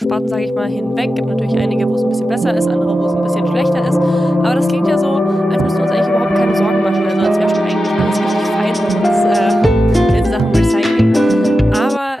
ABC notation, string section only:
X:1
M:4/4
L:1/8
Q:1/4=100
K:Am
V:1 name="String section"
[C,A,GB]8 | [D,F,Ec]8 | [E,G,^Fd]8 | [F,_A,_EG]8 |
z8 |]